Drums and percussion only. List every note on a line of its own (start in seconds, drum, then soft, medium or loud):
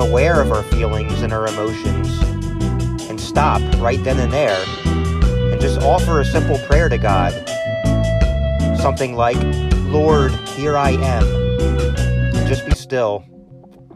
0.17 closed hi-hat medium
0.35 closed hi-hat medium
0.54 closed hi-hat medium
0.71 kick loud
0.71 cross-stick loud
0.71 closed hi-hat medium
0.93 closed hi-hat soft
1.09 closed hi-hat medium
1.29 closed hi-hat soft
1.47 closed hi-hat loud
1.67 closed hi-hat soft
1.84 closed hi-hat medium
2.04 closed hi-hat medium
2.22 kick loud
2.22 cross-stick loud
2.22 closed hi-hat medium
2.42 closed hi-hat medium
2.60 closed hi-hat medium
2.80 closed hi-hat medium
2.98 closed hi-hat medium
3.18 closed hi-hat medium
3.35 closed hi-hat medium
3.54 closed hi-hat medium
3.72 kick loud
3.72 cross-stick loud
3.72 closed hi-hat medium
3.93 closed hi-hat medium
4.09 closed hi-hat medium
4.30 closed hi-hat soft
4.48 crash loud
4.85 closed hi-hat medium
5.05 closed hi-hat medium
5.22 kick loud
5.22 cross-stick loud
5.22 closed hi-hat medium
5.61 closed hi-hat medium
5.80 cross-stick medium
5.80 closed hi-hat medium
5.98 closed hi-hat loud
6.35 closed hi-hat medium
6.54 closed hi-hat medium
6.72 kick loud
6.72 cross-stick loud
6.72 closed hi-hat loud
7.09 closed hi-hat medium
7.29 closed hi-hat soft
7.47 closed hi-hat loud
7.85 closed hi-hat medium
8.04 closed hi-hat medium
8.21 kick loud
8.21 cross-stick loud
8.21 closed hi-hat medium
8.60 closed hi-hat medium
8.78 cross-stick medium
8.78 closed hi-hat medium
8.97 closed hi-hat loud
9.33 closed hi-hat medium
9.53 closed hi-hat medium
9.71 kick loud
9.71 cross-stick loud
9.71 closed hi-hat loud
10.08 open hi-hat medium
10.28 closed hi-hat soft
10.46 closed hi-hat loud
10.84 closed hi-hat medium
11.03 closed hi-hat medium
11.21 kick loud
11.21 cross-stick loud
11.21 closed hi-hat loud
11.59 closed hi-hat medium
11.79 cross-stick medium
11.79 closed hi-hat medium
11.97 closed hi-hat loud
12.34 closed hi-hat medium
12.53 closed hi-hat medium
12.71 closed hi-hat loud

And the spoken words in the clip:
aware of our feelings and our emotions and stop right then and there and just offer a simple prayer to God. Something like, Lord, here I am. And just be still